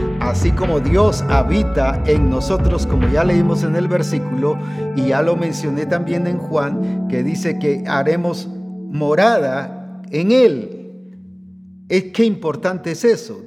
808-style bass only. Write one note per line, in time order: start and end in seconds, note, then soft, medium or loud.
0.00 0.22 F#1 loud
0.20 0.41 F#2 loud
0.42 0.84 F#1 loud
0.85 1.09 F#2 loud
1.07 1.28 C#3 loud
1.29 1.63 C#2 loud
1.61 1.92 A1 loud
1.94 2.15 C#2 loud
2.16 2.50 F#1 loud
2.49 2.59 A1 loud
2.59 2.91 C#2 loud
2.92 3.02 F#1 loud
3.03 3.24 F#1 loud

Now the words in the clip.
así como Dios habita en nosotros, como ya leímos en el versículo y ya lo mencioné también en Juan, que dice que haremos morada en Él. ¿Qué importante es eso?